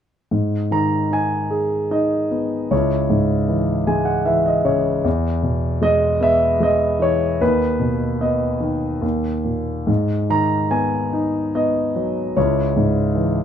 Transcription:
0.31 G#2
0.71 D#3 A#5
1.11 D#4 G#5
1.51 G#4
1.91 D#4 D#5
2.31 B3
2.71 C#2 E4 C#5
3.10 G#2
3.48 E3
3.87 G#3 G#5
4.05 F#5
4.26 E3 E5
4.46 D#5
4.65 C#3 C#5
5.04 E2
5.43 B2
5.81 G#3 D#5
6.21 B3 E5
6.60 G#3 D#5
7.00 E3 C#5
7.41 D#2 D#4 B4
7.80 B2
8.21 B3 D#5
8.60 D#3
9.02 D#2
9.44 A#2
9.87 G#2
10.30 D#3 A#5
10.71 B3 G#5
11.13 D#4
11.55 B3 D#5
11.96 F#3
12.37 C#2 E4 C#5
12.76 G#2
13.15 E3

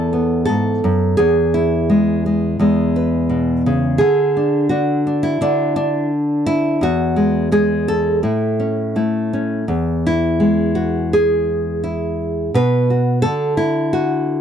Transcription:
Already playing: E2 E3 B3 A4
0.13 B3
0.45 G#2 A4
0.84 F#2
1.17 E2 G#4
1.54 E4
1.90 G#3
2.26 G#3
2.59 E2 G#3
2.96 B4
3.30 B2
3.66 C#3
3.98 D3 G#4
4.37 D4
4.69 D4 F#4
5.07 D4
5.23 E4
5.41 D3 D4
5.76 D4
6.46 E4
6.81 E2 F#4
7.16 G#3
7.52 G#3 G#4
7.88 A4
8.23 A2 E4
8.60 C#4
8.96 A3 E4
9.33 C#4
9.68 E2
10.06 E4
10.40 G#3
10.75 F#4
11.13 G#4
11.84 E4
12.54 B2 B4
12.90 F#4
13.22 D3 A4
13.57 E4
13.93 F#4

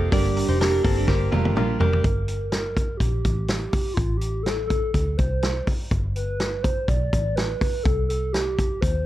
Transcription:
Already playing: F3 A#3 C4 F4 G4 A4 C5 D#5
0.11 G1 G2 D3 G3 A#3 D4 G4 A#4 D5, kick, hi-hat pedal, open hi-hat
0.35 A#3 D4 G4 A#4, hi-hat pedal, open hi-hat
0.47 F1 G3 A#3 D4 D#4 G4 C5
0.59 A#3 D4 G4 A4 A#4, snare, hi-hat pedal, open hi-hat
0.83 G1 A#3 C4 D4 G4 A4 A#4, kick, hi-hat pedal, open hi-hat
0.96 G3 A#3 D4 G4
1.07 G1 A#3 D4 G4 A#4 C5, kick, snare
1.31 F1 G3 A3 A#3 D4 F4 G4 A#4, high tom
1.45 high tom
1.55 A#1 G3 A#3 D4 F4 G4 A#4, mid tom
1.78 F1 G3 A#3 D4 G4 A#4, floor tom
1.93 floor tom
2.04 G1, kick, closed hi-hat
2.28 closed hi-hat
2.49 A#4, snare, closed hi-hat
2.77 kick, closed hi-hat
2.97 A#1 G4, kick, closed hi-hat
3.25 A1, kick, closed hi-hat
3.48 snare, closed hi-hat
3.69 G4, open hi-hat
3.73 kick
3.94 A1 F4, kick, closed hi-hat
4.17 G4, closed hi-hat
4.43 A4, snare, closed hi-hat
4.67 A4, kick, closed hi-hat
4.92 D2 A4, kick, closed hi-hat
5.17 C2 C5, kick, closed hi-hat
5.42 snare, closed hi-hat
5.67 kick, open hi-hat
5.91 G1, kick, closed hi-hat
6.15 B4, closed hi-hat
6.40 snare, closed hi-hat
6.63 C5, kick, closed hi-hat
6.88 B1 D5, kick, closed hi-hat
7.13 A1, kick, closed hi-hat
7.36 B4, snare, closed hi-hat
7.61 kick, open hi-hat
7.83 C2 A4, kick, closed hi-hat
8.09 A4, closed hi-hat
8.33 G4, snare, closed hi-hat
8.59 kick, closed hi-hat
8.81 D#2 C5, kick, closed hi-hat

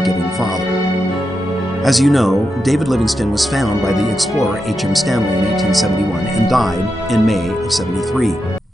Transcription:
Already playing: F#2 C#3 F#3 A3 F#4 C#5 F#5
0.20 F#3 F#4 A4 C#5 F#5
0.43 G#4
0.66 F#4 A4
0.89 A3
1.11 C#3 C#4 F#4 A4 C#5
1.35 A3
1.57 F#4 A4 C#5
1.80 A3
2.03 F#4 A4
2.25 G#4
2.46 F#4 A4
2.71 A3
2.93 C#2 G#3 F#4 G#4
3.16 G#3
3.37 F#3 F#4 G#4 D5 F#5
3.61 G#3
3.84 F#4 G#4
4.06 F#4
4.27 G#3 F#4 G#4 E5 G#5
4.32 G#4
4.51 E3 G#3 E4 C#5 E5
4.74 D2 F#3 A3 F#4 A4 D5 F#5
4.97 F#3
5.20 F#4 A4
5.43 F#3
5.66 F#4 A4
5.89 E4
6.10 F#3 F#4 A4 D5 F#5
6.35 F#3
6.53 E2 E3 G#3 E4 B4 E5
6.58 E2 G#4 B4
6.80 B3
7.02 G#4 B4
7.27 B3
7.46 B2 B3 G#4 B4
7.50 B4
7.73 A4
7.94 G#4 B4
8.19 B3
8.42 F#2 F#3 A3 C#4 F#4 A4 C#5
8.46 C#5 F#5

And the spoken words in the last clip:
giving father. As you know, David Livingstone was found by the explorer H.M. Stanley in 1871 and died in May of 73.